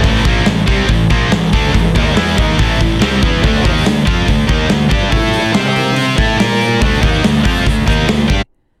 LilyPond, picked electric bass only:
\new Staff \with { instrumentName = "Picked electric bass" } { \clef bass \time 4/4 \key a \minor \tempo 4 = 142 a,,8 bes,,8 a,,8 c,8 a,,8 bes,,8 a,,8 d,8 | a,,8 dis,8 e,8 dis,8 a,,8 a,,8 c,8 e,8 | d,8 dis,8 d,8 f,8 d,8 dis,8 d,8 g,8 | a,4 c4. a,8 bes,4 |
d,8 dis,8 d,8 f,8 d,8 dis,8 d,8 g,8 | }